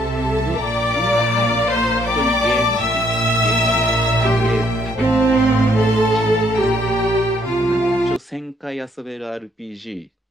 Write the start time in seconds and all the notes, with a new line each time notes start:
Already playing: C2 C3 A4 E5 A5
0.17 A5
0.56 A#1 A#2 D5 G5 A#5 D6
0.95 F5
1.31 F5
1.69 C5 C6
2.04 D5 G5 A#5 D6
2.41 A5
2.78 A#1 A#2 E5 G5 E6
3.51 G5 A#5
3.88 D5
4.23 G4 E5 G5 C6
4.63 G5
4.96 A1 A2 C4 C5 F5 A5
5.37 C6
5.76 A4 A5 C6
6.18 A#5
6.56 A#1 A#2 G4 D5 G5
7.45 C2 C3 F4 F5 A5